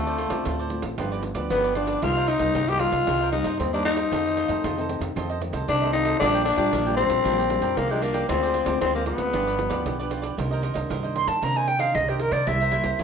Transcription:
Already playing: D2 D3 A3 C4 F4
0.07 A4 C5 D5, pandeiro
0.18 F4 A4 C5 D5, pandeiro
0.30 D2 A3 C4 F4 A4 C5 D5, pandeiro
0.45 D2 A2 F4 A4 C5 D5, pandeiro
0.59 A4 C5 D5, pandeiro
0.70 A3 C4 F4, pandeiro
0.82 A1, muted cavaquinho stroke, pandeiro
0.98 G1 G2 F3 B3 D4 F4 G4 B4 D5, pandeiro
1.12 G4 B4 D5, pandeiro
1.23 muted cavaquinho stroke, pandeiro
1.35 D2 F3 B3 D4 G4 B4 D5, pandeiro
1.50 G1 D3 B3, pandeiro
1.64 G4 B4 D5, pandeiro
1.75 F3 B3 D4 F4 G4 B4 D5, pandeiro
1.87 G4 B4 D5, pandeiro
2.02 C2 C3 G3 A#3 D#4 F4 A#4 C5 D#5, pandeiro
2.16 A#4 C5 D#5, pandeiro
2.27 D#4 A#4 C5 D#5, pandeiro
2.39 C2 G3 A#3 D#4 A#4 C5 D#5, pandeiro
2.55 C2 G2 D#4 A#4 C5 D#5, pandeiro
2.68 G3 A#3 D#4 G4 A#4 C5 D#5, pandeiro
2.80 G3 A#3 D#4 F4, pandeiro
2.92 C2, muted cavaquinho stroke, pandeiro
3.07 C2 C3 D#4 A#4 C5 D#5, pandeiro
3.21 A#4 C5 D#5, pandeiro
3.32 G3 A#3 D#4, muted cavaquinho stroke, pandeiro
3.44 G2 A#4 C5 D#5, pandeiro
3.59 D#2 G2 C4, pandeiro
3.73 G3 A#3 D4 D#4 A#4 C5 D#5, pandeiro
3.84 D#4 A#4 C5 D#5, pandeiro
3.96 A#4 C5 D#5, pandeiro
4.12 F2 D#3 A3 C4 F4 A4 C5 D#5, pandeiro
4.26 A4 C5 D#5, pandeiro
4.37 F4 A4 C5 D#5, pandeiro
4.48 F2 D#3 A3 C4 A4 C5 D#5, pandeiro
4.64 F2 C3 F4 A4 C5 D#5, pandeiro
4.78 D#3 A3 C4 A4 C5 D#5, pandeiro
4.89 D#3 A3 C4, pandeiro
5.01 F2, muted cavaquinho stroke, pandeiro
5.16 F2 D#3 A3 C4 F4 A4 C5 D#5, pandeiro
5.30 A4 C5 D#5, pandeiro
5.41 D#3 A3 C4, muted cavaquinho stroke, pandeiro
5.53 C2 A4 C5 D#5, pandeiro
5.68 C2 C3 D4, pandeiro
5.81 D#3 A3 C4 A4 C5 D#5, pandeiro
5.93 D#4 F4 A4 C5 D#5, pandeiro
6.05 A4 C5 D#5, pandeiro
6.20 A#1 A#2 G3 D4 F4 A#4 D5 G5, pandeiro
6.34 A#4 D5 G5, pandeiro
6.45 D4 A#4 D5 G5, pandeiro
6.57 A#1 G3 D4 F4 A#4 D5 G5, pandeiro
6.72 A#1 F3 D4 A#4 D5 G5, pandeiro
6.86 G3 D4 F4 A#4 D5 G5, pandeiro
6.96 G3 C4 D4 F4, pandeiro
7.09 A#1, muted cavaquinho stroke, pandeiro
7.24 A#1 A#2 G3 D4 F4 A#4 D5 G5, pandeiro
7.38 A#4 D5 G5, pandeiro
7.49 G3 D4 F4, muted cavaquinho stroke, pandeiro
7.61 F2 A#4 D5 G5, pandeiro
7.77 C2 F3 A#3, pandeiro
7.90 G3 G#3 D4 F4 A#4 D5 G5, pandeiro
8.02 A#3 D4 A#4 D5 G5, pandeiro
8.13 A#4 D5 G5, pandeiro
8.29 D2 D3 G#3 C4 F4 G#4 C5 D5, pandeiro
8.42 G#4 C5 D5, pandeiro
8.54 F4 G#4 C5 D5, pandeiro
8.66 D2 G#3 C4 F4 G#4 C5 D5, pandeiro
8.81 D2 D3 C4 F4 G#4 C5 D5, pandeiro
8.95 G#3 A#3 C4 F4 G#4 C5 D5, pandeiro
9.06 G#3 B3 C4 F4, pandeiro
9.18 D2, muted cavaquinho stroke, pandeiro
9.33 G1 G2 F3 B3 D4 F4 G4 B4 D5, pandeiro
9.47 G4 B4 D5, pandeiro
9.58 F3 B3 D4, muted cavaquinho stroke, pandeiro
9.70 D2 G4 B4 D5, pandeiro
9.86 B1 D3, pandeiro
9.99 F3 B3 D4 G4 B4 D5, pandeiro
10.11 F4 G4 B4 D5, pandeiro
10.22 G4 B4 D5, pandeiro
10.37 C2 C3 D#3 A#3 D4 D#4 A#4 C5 D#5, pandeiro
10.51 A#4 C5 D#5, pandeiro
10.62 D#4 A#4 C5 D#5, pandeiro
10.74 C2 D#3 A#3 D4 A#4 C5 D#5, pandeiro
10.89 C2 G2 D#4 A#4 C5 D#5, pandeiro
11.03 D#3 A#3 D4 A#4 C5 D#5, pandeiro
11.16 C6, pandeiro
11.27 G2 A5, muted cavaquinho stroke, pandeiro
11.42 C3 D#3 A#3 D4 D#4 A#4 C5 D#5 A#5, pandeiro
11.55 A#4 C5 D#5 G#5, pandeiro
11.68 G5, muted cavaquinho stroke, pandeiro
11.79 D#3 A#3 D4 A#4 C5 D#5 F5, pandeiro
11.94 C2 G2 D#5, pandeiro
12.08 D#3 A#3 D4 G4 A#4 C5 D#5, pandeiro
12.19 D#4 A#4 C5 D#5, pandeiro
12.31 C3 A#4 C5 D5 D#5, pandeiro
12.46 C2 C3 G3 A#3 E4 A#4 C5 E5, pandeiro
12.60 A#4 C5 E5, pandeiro
12.71 G3 A#3 E4 A#4 C5 E5, pandeiro
12.83 C2 A#4 C5 E5, pandeiro
12.99 C2 G2 E4 A#4, pandeiro

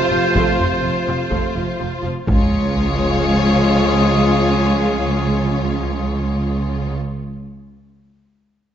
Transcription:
Already playing: C3 F3 A3 F4 C5
0.10 F1 F2 F3
0.35 F1 F2 A3, taiko
0.59 F1 F2 F3, taiko low-mid
0.83 F1 F2 C3
1.07 F1 F2 F3, taiko rim
1.31 F1 F2 A3, taiko
1.56 F1 F2 F3
1.79 F1 F2 C3
2.03 F1 F2 F3
2.28 C#2 C#3 F3 G#3 F4 G#4 C#5, taiko, sub drop

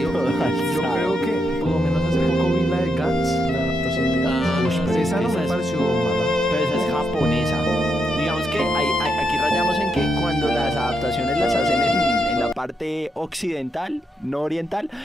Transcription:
Already playing: F2 A#3 D4 G4 A#4
0.27 A#3 D4 G4
1.20 A#3 D4 G4
1.65 E2 C5
2.12 A#3 C4 G4
3.04 A#3 C4 G4 F5
3.49 E5
3.96 A#3 C4 G4
4.41 F2 D5
4.65 C5
4.88 A3 F4 A4
5.10 A#4
5.33 C5
5.79 A3 F4 A4
6.74 A3 F4 A4
7.18 D#2 D#5
7.66 A3 F4 C5
8.59 A3 F4 C5 C6
9.05 A5
9.51 A3 F4 C5
9.96 D2 G5
10.43 A#3 F4 D5
10.92 F5
11.40 A#3 F4 D5
12.36 A#3 F4 D5

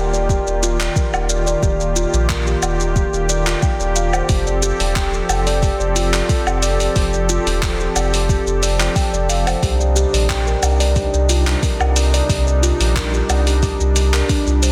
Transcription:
Already playing: D#1 D#3 A#3 F4 G4 G5
0.13 D5, shaker
0.29 G4, kick, shaker
0.47 D#1 D5, shaker
0.63 F4, shaker
0.80 D5, clap, shaker
0.96 A#4, kick, shaker
1.13 D#1 A#4, low woodblock, shaker
1.29 D5, shaker
1.47 D5, shaker
1.63 D#1 G4, kick, shaker
1.80 D5, shaker
1.96 F4, shaker
2.13 A#1, shaker
2.29 A#4, kick, clap, shaker
2.47 G4, shaker
2.62 D#1 D5, low woodblock, shaker
2.80 G4, shaker
2.96 G4, kick, shaker
3.13 D#1 G4, shaker
3.29 D5, shaker
3.47 F4, clap, shaker
3.62 G5, kick, shaker
3.80 D#1 D5, shaker
3.96 F5, shaker
4.13 C5, low woodblock, shaker
4.29 F1 F3 C4 G4 A4, kick, open hi-hat, shaker
4.47 D5, shaker
4.63 G4, shaker
4.80 D#1 D5, open hi-hat, shaker
4.96 G5, kick, clap, open hi-hat, shaker
5.13 A4, shaker
5.29 F1 G5, open hi-hat, low woodblock, shaker
5.47 D5, open hi-hat, shaker
5.63 G4, kick, open hi-hat, shaker
5.80 F1 D5, shaker
5.96 F4, open hi-hat, shaker
6.13 D5, clap, open hi-hat, shaker
6.29 A4, kick, open hi-hat, shaker
6.46 F1 A4, low woodblock, shaker
6.62 D5, open hi-hat, shaker
6.80 D5, open hi-hat, shaker
6.96 F1 G4, kick, open hi-hat, shaker
7.13 D5, shaker
7.29 F4, shaker
7.46 D#1, open hi-hat, shaker
7.63 kick, clap, open hi-hat, shaker
7.80 G4, shaker
7.95 F1 D5, open hi-hat, low woodblock, shaker
8.14 G4, open hi-hat, shaker
8.29 G4, kick, open hi-hat, shaker
8.47 F1 G4, shaker
8.63 D5, open hi-hat, shaker
8.80 F4, clap, open hi-hat, shaker
8.96 G5, kick, open hi-hat, shaker
9.13 F1 D5, shaker
9.29 F5, open hi-hat, shaker
9.47 C5, open hi-hat, low woodblock, shaker
9.63 C2 C3 G3 D4 D#4 G4, kick, open hi-hat, shaker
9.80 D5, shaker
9.96 G4, shaker
10.13 A#1 D5, open hi-hat, shaker
10.29 G5, kick, clap, open hi-hat, shaker
10.47 A#4, shaker
10.62 C2 G5, open hi-hat, low woodblock, shaker
10.80 D5, open hi-hat, shaker
10.96 G4, kick, open hi-hat, shaker
11.13 C2 D5, shaker
11.29 F4, open hi-hat, shaker
11.47 D5, clap, open hi-hat, shaker
11.63 A#4, kick, open hi-hat, shaker
11.80 C2 A#4, low woodblock, shaker
11.96 D5, open hi-hat, shaker
12.13 D5, open hi-hat, shaker
12.29 C2 G4, kick, open hi-hat, shaker
12.47 D5, shaker
12.63 F4, open hi-hat, shaker
12.80 A#1 F4, open hi-hat, shaker
12.96 A#4, kick, clap, open hi-hat, shaker
13.14 G4, shaker
13.29 C2 D5, open hi-hat, low woodblock, shaker
13.47 G4, open hi-hat, shaker
13.63 G4, kick, open hi-hat, shaker
13.80 C2 G4, shaker
13.96 G4, open hi-hat, shaker
14.14 A#4, clap, open hi-hat, shaker
14.29 D4, kick, open hi-hat, shaker
14.47 C2 F4, shaker
14.62 C5, open hi-hat, shaker

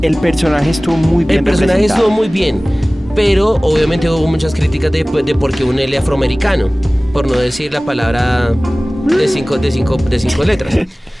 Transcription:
Already playing: A#3 C4 D4 D#4 G4
0.13 B3 C4 D4 D#4, closed hi-hat
0.17 A1 F#4
0.42 B1, snare
0.58 G#1 A3 B3 C4 D4 D#4 F#4, snare, closed hi-hat
0.88 A1, snare
1.02 A#1 A3 C4 D4 F4 G4, kick, closed hi-hat
1.48 A3 C4 D4 F4 G4, closed hi-hat
1.77 A#1
1.93 finger snap, snare, closed hi-hat
2.22 D4
2.36 C4 D4 A4, muted clean electric guitar stroke, closed hi-hat
2.40 A#1 F4 A#4
2.66 A#2 C4, kick
2.83 A#1, kick, closed hi-hat
3.10 D4
3.26 kick, closed hi-hat
3.30 muted clean electric guitar stroke
3.55 C2 C4, kick
3.70 B3 C#4 D#4, closed hi-hat
3.75 E1 F#4 G#4, finger snap, snare
3.99 G#1 B3
4.16 D2, muted clean electric guitar stroke, closed hi-hat
4.45 D#4
4.61 D#2 A#3 C4 D4 F4 G4, kick, closed hi-hat
5.05 A#3 C4 D4 F4 F#4, closed hi-hat
5.15 G4
5.34 D2, kick
5.51 finger snap, muted clean electric guitar stroke, snare, closed hi-hat
5.93 A#3 C4, closed hi-hat
5.97 A#1 C4 D4 F4 F#4, kick
6.05 G4
6.24 D4
6.40 C4, closed hi-hat
6.83 kick, closed hi-hat
6.87 muted clean electric guitar stroke
7.15 D4
7.28 muted clean electric guitar stroke, closed hi-hat
7.34 finger snap, snare
7.74 D4, closed hi-hat
8.02 A#3, kick
8.19 D#2 G2 F3 A3 C4 C#4 F4 G4, kick, closed hi-hat
8.64 A3 C4 C#4 F4 G4, closed hi-hat
8.95 D#2
9.09 finger snap, snare, closed hi-hat
9.35 D#4
9.52 A3 C4 C#4 F4, muted clean electric guitar stroke, closed hi-hat
9.56 D#2 G4
9.81 D#3 C#4, kick
9.99 D#2, kick, closed hi-hat
10.26 D#4
10.43 muted clean electric guitar stroke, kick, closed hi-hat
10.72 F2 C#4, kick

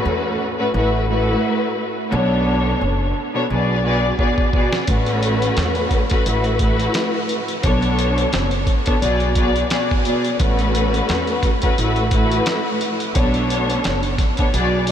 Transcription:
Already playing: A2 A3 C#4 F#4 B4
0.05 E2
0.58 A2 A3 C#4 F#4 B4
0.74 A1 A2 A3 E4 F#4 B4
1.08 A2 A3 E4 F#4 B4
2.11 B1 B2 B3 D4 A4 C#5
2.81 F#1
3.34 B2 B3 D4 A4 C#5
3.49 B1 B2 B3 F#4 G#4 D5
3.84 B2 B3 F#4 G#4 D5
4.18 B2 B3 F#4 G#4 D5, kick
4.38 kick
4.53 B2 B3 F#4 G#4 D5, kick
4.73 snare
4.87 A1 A2 A3 C#4 F#4 B4, kick, closed hi-hat
5.06 closed hi-hat
5.23 closed hi-hat
5.42 closed hi-hat
5.57 E2, snare, clap, closed hi-hat
5.75 closed hi-hat
5.91 kick, closed hi-hat
6.09 A2 A3 C#4 F#4 B4, kick, closed hi-hat
6.26 A1 A2 A3 E4 F#4 B4, closed hi-hat
6.44 closed hi-hat
6.59 A2 A3 E4 F#4 B4, kick, closed hi-hat
6.79 closed hi-hat
6.94 snare, clap, closed hi-hat
7.29 closed hi-hat
7.48 closed hi-hat
7.62 B1 B2 B3 D4 A4 C#5, kick, closed hi-hat
7.82 closed hi-hat
7.99 closed hi-hat
8.18 closed hi-hat
8.33 F#1, snare, clap, closed hi-hat
8.51 closed hi-hat
8.67 kick, closed hi-hat
8.85 B2 B3 D4 A4 C#5, kick, closed hi-hat
9.01 B1 B2 B3 F#4 G#4 D5, closed hi-hat
9.20 closed hi-hat
9.35 B2 B3 F#4 G#4 D5, kick, closed hi-hat
9.56 closed hi-hat
9.70 B2 B3 F#4 G#4 D5, snare, clap, closed hi-hat
9.91 kick
10.04 B2 B3 F#4 G#4 D5, closed hi-hat
10.25 closed hi-hat
10.38 A1 A2 A3 C#4 F#4 B4, kick, closed hi-hat
10.59 closed hi-hat
10.75 closed hi-hat
10.94 closed hi-hat
11.09 E2, snare, clap, closed hi-hat
11.27 closed hi-hat
11.43 kick, closed hi-hat
11.61 A2 A3 C#4 F#4 B4, kick, closed hi-hat
11.78 A1 A2 A3 E4 F#4 B4, closed hi-hat
11.96 closed hi-hat
12.11 A2 A3 E4 F#4 B4, kick, closed hi-hat
12.31 closed hi-hat
12.46 snare, clap, closed hi-hat
12.81 closed hi-hat
13.00 closed hi-hat
13.14 B1 B2 B3 D4 A4 C#5, kick, closed hi-hat
13.34 closed hi-hat
13.50 closed hi-hat
13.70 closed hi-hat
13.84 F#1, snare, clap, closed hi-hat
14.03 closed hi-hat
14.18 kick, snare, closed hi-hat
14.37 B2 B3 D4 A4 C#5, kick, closed hi-hat
14.52 B1 B2 B3 F#4 G#4 D5, closed hi-hat
14.87 B2 B3, closed hi-hat

